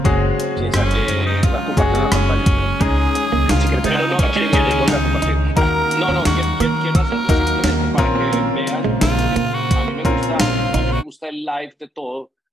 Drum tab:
HH |x-x-xxx-x-xxx-x-|x-x-xxx-x-xxx-x-|x-x-xxx-x-xxx-x-|x-x-xxx-x-xxx-x-|
SD |----r-------r---|----o-------o---|----o-------o---|----o-------o---|
BD |o-------o-o---o-|o-------o-o-----|o-------o-o---o-|--------o-o-----|